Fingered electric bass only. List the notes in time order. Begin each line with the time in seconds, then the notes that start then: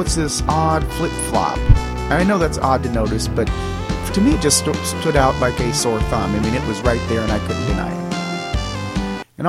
0.07 E1
0.39 E2
0.81 B1
1.56 B1
2.41 D#2
2.62 E2
2.94 B1
3.48 F1
3.90 F1
4.32 F2
5.16 D2
5.59 D3
6.01 D2
6.86 F2
7.28 F2
7.70 F3
8.54 G2
8.97 G3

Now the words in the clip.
it's this odd flip flop. I know that's odd to notice, but to me it just st- stood out like a sore thumb. I mean, it was right there and I couldn't deny it. And